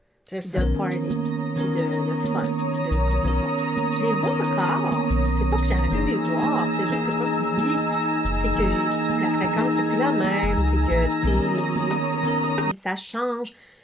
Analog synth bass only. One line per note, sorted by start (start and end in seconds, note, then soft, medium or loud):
0.58 0.73 B1 loud
2.91 3.19 B1 loud
3.24 3.40 B1 medium
5.10 5.87 B1 medium
5.91 6.07 F#1 medium
8.25 8.53 F#1 loud
8.58 8.73 F#1 medium
10.43 10.55 F#1 medium
10.58 10.86 C#2 medium
10.91 11.06 A#1 medium
11.24 11.40 B1 loud